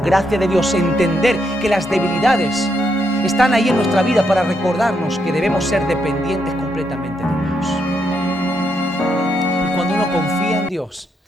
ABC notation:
X:1
M:4/4
L:1/16
Q:1/4=68
K:Db
V:1 name="Violin"
z2 d2 e4 f4 g f3 | e4 A8- A2 z2 | z2 e2 f4 g4 a g3 |]
V:2 name="Grand piano"
D,,8 [DFA]8 | [A,,CGA]8 [D,,DFA]8 | E,,8 [B,Ed]8 |]
V:3 name="Viola"
D8 D8 | C4 C4 D8 | D8 D8 |]
V:4 name="Cello" clef=bass
A,8 A,8 | G,4 G,4 F,8 | G,8 G,8 |]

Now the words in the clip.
gracia de Dios, entender que las debilidades están ahí en nuestra vida para recordarnos que debemos ser dependientes completamente de Dios. Y cuando uno confía en Dios,